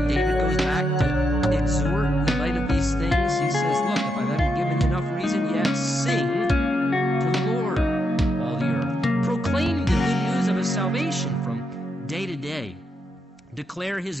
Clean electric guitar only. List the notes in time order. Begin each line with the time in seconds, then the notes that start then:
Already playing: D4
0.16 F#4
1.01 D4
1.85 C#4
2.27 B3
2.69 C#4
3.11 F4
3.55 G#4
4.39 F4
5.24 D#4
5.66 C#4
6.08 F4
6.50 C#4
6.92 F#4
7.77 D#4
8.61 C#4
9.04 A#3
9.46 C#4
9.89 F#3 A#3
9.97 C#4 F#4